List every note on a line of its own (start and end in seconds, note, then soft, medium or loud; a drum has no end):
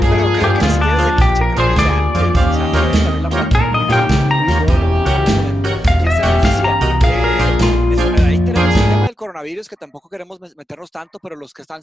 0.01 0.32 G2 medium
0.01 0.36 A#2 medium
0.01 0.37 F3 medium
0.01 0.75 A#3 medium
0.01 0.76 D4 medium
0.01 0.76 G#4 loud
0.01 kick medium
0.01 closed hi-hat medium
0.40 0.56 G2 medium
0.40 0.58 A#2 medium
0.40 0.58 F3 medium
0.40 0.50 F4 medium
0.40 0.50 G#4 medium
0.40 0.51 C5 medium
0.40 0.51 D5 medium
0.40 closed hi-hat medium
0.44 0.61 G4 medium
0.59 1.06 D2 medium
0.59 0.95 A#2 medium
0.59 0.95 G3 medium
0.59 0.81 F4 medium
0.59 snare loud
0.59 closed hi-hat medium
0.81 1.18 D4 medium
0.98 1.16 A#2 medium
0.98 1.16 F3 medium
0.98 1.08 F4 medium
0.98 1.08 G#4 medium
0.98 1.09 C5 medium
0.98 1.09 F5 medium
0.98 closed hi-hat medium
1.18 1.48 A#1 medium
1.18 1.53 A#2 medium
1.18 1.53 F3 medium
1.18 1.39 G4 medium
1.18 kick loud
1.18 snare soft
1.18 closed hi-hat medium
1.41 1.59 A#4 medium
1.56 1.72 A#1 medium
1.56 1.74 A#2 medium
1.56 1.75 F3 medium
1.56 2.07 A#3 medium
1.56 2.07 D4 medium
1.56 1.67 F4 medium
1.56 2.07 G#4 medium
1.56 1.67 G#4 medium
1.56 1.67 C5 medium
1.56 1.77 C5 medium
1.56 1.67 D5 medium
1.56 closed hi-hat medium
1.75 2.07 D2 medium
1.75 2.11 A#2 medium
1.75 2.11 G3 medium
1.75 2.34 D5 medium
1.75 kick medium
1.75 snare loud
1.75 closed hi-hat medium
2.14 2.30 F2 medium
2.14 2.32 A#2 medium
2.14 2.33 F3 medium
2.14 2.25 F4 medium
2.14 2.25 G#4 medium
2.14 2.25 C5 medium
2.14 2.25 D5 medium
2.14 closed hi-hat medium
2.34 2.65 D#2 medium
2.34 2.69 D#3 medium
2.34 2.69 A#3 medium
2.34 3.08 C#4 medium
2.34 3.08 D#4 medium
2.34 3.08 G4 medium
2.34 2.45 C5 medium
2.34 2.43 D5 medium
2.34 2.57 F5 medium
2.34 kick loud
2.34 closed hi-hat medium
2.55 3.40 D#5 medium
2.72 2.89 D#2 medium
2.72 2.91 D#3 medium
2.72 2.91 A#3 medium
2.72 2.83 F4 medium
2.72 2.84 G4 medium
2.72 2.84 A#4 medium
2.72 2.84 C#5 medium
2.72 snare soft
2.72 closed hi-hat medium
2.92 3.38 D#2 medium
2.92 3.27 D#3 medium
2.92 3.28 C4 medium
2.92 snare loud
2.92 closed hi-hat medium
3.31 3.49 D#3 medium
3.31 3.49 A#3 medium
3.31 3.41 F4 medium
3.31 3.42 G4 medium
3.31 3.42 A#4 medium
3.31 3.42 C#5 medium
3.31 closed hi-hat medium
3.51 3.81 A#2 medium
3.51 3.86 D#3 medium
3.51 3.86 A#3 medium
3.51 3.72 A#4 medium
3.51 kick loud
3.51 closed hi-hat medium
3.74 3.92 D#5 medium
3.89 4.05 A#2 medium
3.89 4.08 D#3 medium
3.89 4.08 A#3 medium
3.89 4.40 C#4 medium
3.89 4.40 D#4 medium
3.89 3.99 F4 medium
3.89 4.00 G4 medium
3.89 4.40 G4 medium
3.89 4.00 A#4 medium
3.89 4.00 C#5 medium
3.89 4.29 G5 medium
3.89 snare soft
3.89 closed hi-hat medium
4.09 4.39 C#3 medium
4.09 4.44 D#3 medium
4.09 4.44 C4 medium
4.09 kick medium
4.09 snare loud
4.09 closed hi-hat medium
4.31 4.61 A#5 medium
4.48 4.63 D#2 medium
4.48 4.66 D#3 medium
4.48 4.66 A#3 medium
4.48 4.58 F4 medium
4.48 4.58 G4 medium
4.48 4.58 A#4 medium
4.48 4.59 C#5 medium
4.48 snare soft
4.48 closed hi-hat medium
4.68 4.98 E1 medium
4.68 5.02 E2 medium
4.68 5.03 B2 medium
4.68 5.42 C#4 medium
4.68 5.42 E4 medium
4.68 5.42 G4 medium
4.68 kick loud
4.68 closed hi-hat medium
5.05 5.22 C#2 medium
5.05 5.24 E2 medium
5.05 5.24 B2 medium
5.05 5.16 F#4 medium
5.05 5.16 G4 medium
5.05 5.16 A#4 medium
5.05 5.17 C#5 medium
5.05 closed hi-hat medium
5.26 5.71 G1 medium
5.26 5.61 E2 medium
5.26 5.61 C#3 medium
5.26 snare loud
5.26 closed hi-hat medium
5.64 5.82 E2 medium
5.64 5.82 B2 medium
5.64 5.74 F#4 medium
5.64 5.74 G4 medium
5.64 5.75 A#4 medium
5.64 5.75 C#5 medium
5.64 closed hi-hat medium
5.84 6.14 E1 medium
5.84 6.19 E2 medium
5.84 6.19 B2 medium
5.84 6.05 F5 medium
5.84 kick medium
5.84 snare soft
5.84 closed hi-hat medium
6.07 6.43 E5 medium
6.23 6.39 E1 medium
6.23 6.41 E2 medium
6.23 6.41 B2 medium
6.23 6.73 C#4 medium
6.23 6.74 E4 medium
6.23 6.33 F#4 medium
6.23 6.33 G4 medium
6.23 6.73 G4 medium
6.23 6.33 A#4 medium
6.23 6.33 C#5 medium
6.23 snare soft
6.23 closed hi-hat medium
6.42 6.73 G1 medium
6.42 6.77 E2 medium
6.42 6.78 C#3 medium
6.42 6.63 F5 medium
6.42 kick medium
6.42 snare medium
6.42 closed hi-hat medium
6.64 7.01 A#5 medium
6.81 7.01 C2 medium
6.81 6.99 E2 medium
6.81 6.99 B2 medium
6.81 6.91 F#4 medium
6.81 6.91 G4 medium
6.81 6.91 A#4 medium
6.81 6.92 D#5 medium
6.81 closed hi-hat medium
7.01 7.31 A#1 medium
7.01 7.36 A#2 medium
7.01 7.36 F3 medium
7.01 7.75 A#3 medium
7.01 7.75 D4 medium
7.01 7.75 G#4 medium
7.01 7.21 F5 medium
7.01 kick loud
7.01 closed hi-hat medium
7.24 7.60 A#4 medium
7.39 7.55 A#1 medium
7.39 7.57 A#2 medium
7.39 7.57 F3 medium
7.39 7.49 D4 medium
7.39 7.49 F4 medium
7.39 7.50 G#4 medium
7.39 7.50 C5 medium
7.39 closed hi-hat medium
7.59 8.04 A#1 medium
7.59 7.93 A#2 medium
7.59 7.94 G3 medium
7.59 8.17 F4 medium
7.59 snare loud
7.59 closed hi-hat medium
7.97 8.15 A#2 medium
7.97 8.15 F3 medium
7.97 8.07 D4 medium
7.97 8.07 F4 medium
7.97 8.08 G#4 medium
7.97 8.08 C5 medium
7.97 closed hi-hat medium
8.17 8.47 F2 medium
8.17 8.52 A#2 medium
8.17 8.52 F3 medium
8.17 kick loud
8.17 closed hi-hat medium
8.55 8.71 F2 medium
8.55 8.73 A#2 medium
8.55 9.06 A#3 medium
8.55 8.65 D4 medium
8.55 9.06 D4 medium
8.55 8.66 F4 medium
8.55 9.06 G#4 loud
8.55 8.66 G#4 medium
8.55 8.66 C5 medium
8.55 closed hi-hat medium
8.74 9.05 G#2 medium
8.74 9.07 A#2 medium
8.74 9.07 G3 medium
8.74 kick medium
8.74 snare loud
8.74 closed hi-hat medium